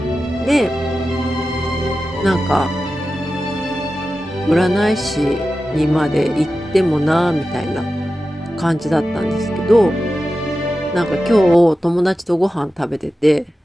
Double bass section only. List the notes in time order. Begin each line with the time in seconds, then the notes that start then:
0.00 E1
0.71 E1
1.44 E1
2.13 F#1
2.85 F#1
3.58 F#1
4.27 G1
4.99 C2
5.73 D2
6.50 G1
8.80 F#1
10.98 F#1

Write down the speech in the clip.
でなんか占い師にまで行ってもなみたいな感じだったんですけどなんか今日友達とご飯食べてて